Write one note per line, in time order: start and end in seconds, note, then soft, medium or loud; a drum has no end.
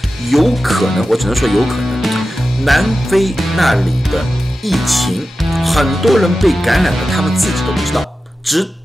0.04 kick medium
0.04 crash medium
0.37 0.69 B1 medium
0.37 0.64 B2 medium
0.37 crash medium
0.55 snare soft
0.69 1.02 F#2 loud
0.69 1.03 F#3 loud
0.69 snare loud
0.69 crash medium
1.03 muted overdriven electric guitar stroke medium
1.03 muted picked electric bass stroke soft
1.03 crash medium
1.20 1.36 B1 medium
1.20 1.35 B2 medium
1.36 2.00 B1 medium
1.36 2.03 B2 loud
1.36 kick loud
1.36 crash medium
1.70 crash medium
2.03 2.20 A2 loud
2.03 2.20 A3 loud
2.03 snare loud
2.03 crash medium
2.21 muted overdriven electric guitar stroke medium
2.21 muted picked electric bass stroke soft
2.37 2.70 B1 medium
2.37 2.65 B2 medium
2.37 crash medium
2.71 2.87 B1 medium
2.71 2.87 B2 loud
2.71 kick loud
2.71 crash medium
2.88 3.04 B1 medium
2.88 3.04 B2 medium
3.05 3.36 B1 medium
3.05 3.32 B2 medium
3.05 crash medium
3.38 3.70 E2 loud
3.38 3.71 E3 loud
3.38 snare loud
3.38 crash medium
3.72 4.03 B1 medium
3.72 3.99 B2 medium
3.72 crash medium
4.05 4.21 D2 loud
4.05 4.22 D3 loud
4.05 kick loud
4.05 crash medium
4.22 4.53 B1 medium
4.22 4.49 B2 medium
4.39 crash medium
4.72 5.04 B1 loud
4.72 5.06 B2 loud
4.72 snare loud
4.72 crash medium
5.07 crash medium
5.40 5.71 E2 medium
5.40 5.73 E3 loud
5.40 kick loud
5.40 crash medium
5.74 6.37 F#2 medium
5.74 6.40 F#3 loud
5.74 kick medium
5.74 crash medium
5.92 snare soft
6.07 snare loud
6.07 crash medium
6.41 6.72 F2 medium
6.41 6.74 F3 loud
6.41 kick loud
6.41 crash medium
6.74 6.90 D2 loud
6.74 6.90 D3 loud
6.74 kick loud
6.74 crash medium
6.91 7.07 B1 loud
6.91 7.07 B2 loud
7.08 7.39 F#2 loud
7.08 7.41 F#3 loud
7.08 crash medium
7.42 7.73 B1 loud
7.42 7.75 B2 loud
7.42 snare medium
7.76 8.04 D2 medium
7.76 8.04 D3 loud
7.76 snare loud
7.93 snare medium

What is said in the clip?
有可能，我只能说有可能，南非那里的疫情，很多人被感染了，他们自己都不知道，直